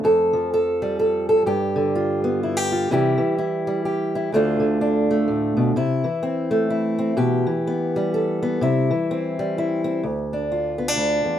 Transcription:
0.04 1.44 F2 medium
0.04 0.52 A4 medium
0.33 1.45 F3 medium
0.54 0.98 A4 medium
0.82 2.24 G3 medium
0.99 1.28 A4 medium
1.29 1.45 A4 medium
1.46 2.87 G2 medium
1.46 2.42 G4 medium
1.76 2.90 D3 medium
1.95 2.71 F4 medium
2.24 2.88 B3 medium
2.43 2.57 E4 medium
2.57 2.90 G4 medium
2.72 2.88 F4 medium
2.91 3.18 C3 medium
2.91 3.17 E3 medium
2.91 3.66 G3 medium
2.91 3.37 E4 medium
2.91 3.84 G4 medium
3.18 4.30 E3 medium
3.38 4.14 E4 medium
3.67 4.33 G3 medium
3.85 4.30 G4 medium
4.15 4.31 E4 medium
4.32 5.75 D2 medium
4.32 4.59 D3 medium
4.32 5.10 A3 medium
4.32 4.80 D4 medium
4.32 5.74 F4 medium
4.60 5.74 D3 medium
4.81 5.73 D4 medium
5.11 5.74 A3 medium
5.28 5.56 A2 medium
5.57 5.75 B2 medium
5.76 6.04 C3 medium
5.76 6.70 E4 medium
6.04 7.46 E3 medium
6.23 6.97 C4 medium
6.51 7.15 A3 medium
6.70 7.17 E4 medium
6.98 7.15 C4 medium
7.17 7.45 B2 medium
7.17 8.12 G4 medium
7.47 8.58 E3 medium
7.67 8.41 B3 medium
7.96 9.37 G3 medium
8.14 8.58 A4 medium
8.43 8.61 B3 medium
8.61 8.89 C3 medium
8.61 9.56 E4 medium
8.91 10.02 E3 medium
9.11 9.83 C4 medium
9.39 10.04 G3 medium
9.58 10.04 E4 medium
9.84 10.01 C4 medium
10.03 10.95 D2 medium
10.33 10.78 D4 soft
10.52 11.39 F4 soft
10.78 10.88 B3 medium
10.88 11.39 D4 soft
10.96 11.24 D2 medium
11.24 11.39 E2 medium

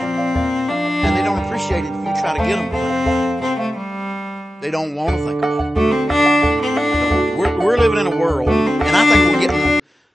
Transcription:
0.00 0.34 A#2 medium
0.00 0.35 F3 medium
0.00 0.70 C4 medium
0.00 0.18 A#4 medium
0.00 0.17 D5 medium
0.00 0.16 F5 medium
0.17 0.34 D5 soft
0.17 0.35 F5 medium
0.34 0.68 A#2 medium
0.34 0.68 A#4 medium
0.34 0.69 D5 medium
0.34 0.69 F5 medium
0.34 bombo low medium
0.68 1.02 F3 medium
0.68 1.34 D4 medium
0.68 0.86 A#4 medium
0.68 0.87 D5 medium
0.68 0.85 F5 medium
0.86 1.03 D5 soft
0.86 1.03 F5 medium
1.02 2.34 G2 medium
1.02 1.37 G4 medium
1.02 1.35 A#4 medium
1.02 1.36 D5 medium
1.02 1.34 G5 medium
1.02 1.36 A#5 medium
1.02 bombo low medium
1.35 1.70 D3 medium
1.35 2.00 G3 medium
1.35 1.53 A#4 medium
1.35 1.53 D5 medium
1.35 1.53 G5 medium
1.35 1.53 A#5 medium
1.35 bombo low medium
1.54 1.70 A#4 soft
1.54 1.71 D5 soft
1.54 1.71 A#5 soft
1.71 2.04 G3 medium
1.71 2.05 A#4 medium
1.71 2.05 D5 medium
1.71 2.04 G5 medium
1.71 2.05 A#5 medium
1.71 bombo low medium
2.04 2.37 D3 medium
2.04 2.22 A#4 medium
2.04 2.22 D5 medium
2.04 2.22 G5 medium
2.04 2.22 A#5 medium
2.23 2.38 A#4 soft
2.23 2.40 D5 soft
2.23 2.39 A#5 medium
2.38 3.05 F2 medium
2.38 2.70 A3 loud
2.38 2.71 A4 medium
2.38 2.72 C5 medium
2.38 2.72 F5 medium
2.38 bombo low medium
2.72 3.05 C3 medium
2.72 3.37 C4 loud
2.72 2.89 A4 medium
2.72 2.89 C5 medium
2.72 2.88 F5 medium
2.72 bombo low soft
2.90 3.05 C5 soft
2.90 3.06 F5 medium
3.05 3.39 F2 medium
3.05 3.40 A4 medium
3.05 3.40 C5 medium
3.05 3.40 F5 medium
3.05 bombo low medium
3.40 3.73 C3 medium
3.40 3.56 C4 medium
3.40 3.58 A4 medium
3.40 3.58 C5 medium
3.40 3.57 F5 medium
3.58 3.74 A3 medium
3.58 3.75 C5 soft
3.58 3.75 F5 medium
3.76 4.72 G3 medium
5.07 6.40 D3 medium
5.07 5.41 A4 medium
5.07 5.42 D5 loud
5.07 5.42 F#5 medium
5.07 bombo low medium
5.42 5.59 A4 medium
5.42 5.60 D5 medium
5.42 5.58 F#5 medium
5.42 bombo rim medium
5.59 5.75 D5 soft
5.59 5.76 F#5 medium
5.59 bombo low medium
5.76 6.42 A3 medium
5.76 5.93 A3 medium
5.76 6.42 D4 soft
5.76 6.42 F#4 medium
5.76 6.08 A4 medium
5.76 6.09 D5 medium
5.76 6.10 F#5 medium
5.76 bombo low medium
5.92 6.08 C4 medium
6.08 6.56 D4 loud
6.08 6.26 A4 medium
6.08 6.25 D5 medium
6.08 6.25 F#5 medium
6.08 bombo rim medium
6.08 bombo low medium
6.26 6.41 D5 soft
6.26 6.42 F#5 medium
6.42 7.75 A2 medium
6.42 6.74 A4 medium
6.42 6.75 D5 medium
6.42 6.76 F#5 medium
6.42 bombo low medium
6.62 6.78 C4 medium
6.75 7.45 D4 loud
6.75 6.94 A4 medium
6.75 6.93 D5 medium
6.75 6.91 F#5 medium
6.75 bombo rim medium
6.92 7.09 D5 soft
6.92 7.11 F#5 medium
6.92 bombo low medium
7.10 7.78 A3 soft
7.10 7.77 D4 soft
7.10 7.78 F#4 medium
7.10 7.42 A4 medium
7.10 7.43 D5 medium
7.10 7.44 F#5 medium
7.10 bombo low medium
7.43 7.61 A4 medium
7.43 7.60 D5 medium
7.43 7.59 F#5 medium
7.43 bombo rim medium
7.43 bombo low medium
7.60 7.76 D5 medium
7.60 7.77 F#5 medium
7.77 9.11 D3 medium
7.77 8.10 A4 medium
7.77 8.10 D5 medium
7.77 8.11 F#5 medium
7.77 bombo low medium
8.11 8.29 A4 medium
8.11 8.28 D5 medium
8.11 8.27 F#5 medium
8.28 8.46 D5 soft
8.28 8.46 F#5 medium
8.28 bombo low medium
8.46 9.13 A3 medium
8.46 8.68 A3 loud
8.46 9.13 D4 soft
8.46 9.13 F#4 medium
8.46 8.78 A4 medium
8.46 8.79 D5 medium
8.46 8.80 F#5 medium
8.46 bombo low medium
8.67 8.81 C4 loud
8.79 9.35 D4 loud
8.79 8.97 A4 medium
8.79 8.97 D5 medium
8.79 8.97 F#5 medium
8.79 bombo rim medium
8.79 bombo low medium
8.98 9.12 D5 medium
8.98 9.13 F#5 medium
9.13 9.80 F#3 medium
9.13 9.47 A4 medium
9.13 9.47 D5 medium
9.13 9.48 F#5 medium
9.13 bombo low medium
9.33 9.49 C4 loud
9.48 9.80 D4 loud
9.48 9.65 A4 medium
9.48 9.65 D5 medium
9.48 9.64 F#5 medium
9.48 bombo rim medium
9.48 bombo low soft
9.65 9.80 D5 soft
9.65 9.80 F#5 medium
9.65 bombo low medium

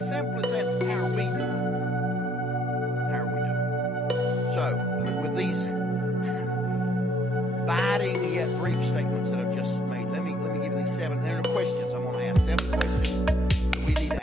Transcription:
0.00 4.99 B2 medium
0.00 1.31 F#3 medium
0.00 12.32 F#3 medium
0.00 1.33 B3 medium
0.00 1.35 D4 medium
0.00 1.37 A4 medium
0.00 12.31 A4 medium
0.00 4.99 D5 medium
0.00 11.90 F#5 medium
0.43 0.69 B4 medium
0.81 0.87 F#4 medium
0.90 1.00 F#4 medium
1.32 4.99 F#3 medium
1.32 5.00 B3 medium
1.38 5.01 D4 medium
1.38 5.03 A4 medium
4.10 4.35 B4 medium
4.99 8.64 B2 medium
4.99 8.66 F#3 medium
4.99 12.32 C#5 medium
5.03 12.32 B2 medium
5.03 8.67 A3 medium
5.03 8.68 C#4 medium
5.03 8.69 A4 medium
7.78 8.02 B4 medium
8.15 8.20 F#4 medium
8.24 8.33 F#4 medium
8.65 11.88 B2 medium
8.65 11.89 F#3 medium
8.70 11.90 A3 medium
8.70 11.91 C#4 medium
8.74 11.92 A4 medium
11.44 11.69 B4 medium
12.34 13.26 B1 loud
12.34 12.68 F#3 medium
12.34 12.70 B3 medium
12.34 12.70 D4 medium
12.34 14.19 F#4 medium
12.34 14.19 B4 medium
12.34 14.19 D5 medium
12.34 14.19 A5 medium
12.34 kick loud
12.39 12.71 A4 medium
12.59 finger snap medium
12.59 open hi-hat medium
12.69 14.15 F#3 medium
12.69 14.16 B3 medium
12.69 low woodblock medium
12.75 14.18 D4 medium
12.75 14.19 A4 medium
12.81 finger snap loud
12.97 kick medium
13.05 open hi-hat medium
13.28 13.49 B1 medium
13.28 closed hi-hat soft
13.28 low woodblock medium
13.50 14.18 B1 medium
13.50 kick loud
13.50 open hi-hat medium
13.73 finger snap loud
13.88 kick loud
13.96 open hi-hat medium
13.96 low woodblock medium
14.11 low woodblock medium

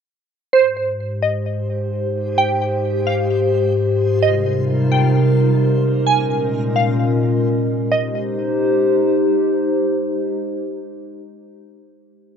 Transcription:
0.53 4.18 G#2 medium
0.53 4.18 G#3 medium
0.53 4.19 G#3 medium
0.53 4.18 G4 medium
0.53 2.36 G4 medium
0.53 4.18 C5 medium
0.53 1.18 C5 loud
0.53 6.03 C5 medium
1.23 1.88 D#5 medium
2.38 4.20 F4 medium
2.38 3.03 G5 medium
3.07 3.72 F5 medium
4.22 6.05 C3 medium
4.22 6.05 G3 medium
4.22 6.05 A#3 medium
4.22 6.05 D#4 medium
4.22 7.88 A#4 medium
4.22 4.88 D#5 medium
4.92 5.57 G5 medium
6.07 7.90 A#2 medium
6.07 7.90 G#3 medium
6.07 7.90 C#4 medium
6.07 6.72 G#5 loud
6.76 7.87 F5 medium
7.91 11.75 G#3 medium
7.91 11.75 D#4 medium
7.91 11.75 G4 medium
7.91 11.75 C5 medium
7.91 9.26 D#5 medium

